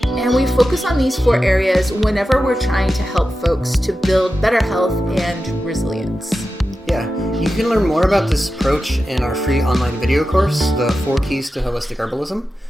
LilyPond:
<<
  \new Staff \with { instrumentName = "Synth keys" } { \time 4/4 \key a \dorian \tempo 4 = 105 <b d' fis' b'>1 | <b d' fis' b'>1 | <a c' e' a'>1 | <a c' e' a'>1 |
<a d' fis' a'>2~ <a d' fis' a'>8 <a d' fis' a'>4. | }
  \new Staff \with { instrumentName = "Analog synth bass" } { \clef bass \time 4/4 \key a \dorian b,,16 r16 b,,16 b,,16 b,,16 r16 b,,16 r16 b,,16 b,16 b,,16 r16 b,,16 r16 a,,16 r16 | b,,16 r16 b,,16 b,,16 b,,16 r16 b,,16 r16 b,,16 b,16 b,,16 r16 b,,16 r16 g,,16 r16 | a,,16 r16 a,,16 a,,16 a,,16 r16 a,,16 r16 a,,16 a,16 a,,16 r16 a,,16 r16 g,,16 r16 | a,,16 r16 a,,16 a,,16 a,,16 r16 a,,16 r16 a,,16 a,16 a,,16 r16 a,,16 r16 c,16 r16 |
d,16 r16 d,16 d,16 d,16 r16 d,16 r16 d,16 d16 d,16 r16 d,16 r16 g,,16 r16 | }
  \new DrumStaff \with { instrumentName = "Drums" } \drummode { \time 4/4 bd4 sn4 r4 sn8 bd8 | bd4 sn8 bd8 bd8 bd8 sn4 | bd4 sn4 r4 sn8 bd8 | bd4 sn4 bd8 bd8 sn4 |
bd4 sn4 r4 sn8 bd8 | }
>>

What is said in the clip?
and we focus on these four areas whenever we're trying to help folks to build better health and resilience. Yeah, you can learn more about this approach in our free online video course, The Four Keys to Holistic Herbalism.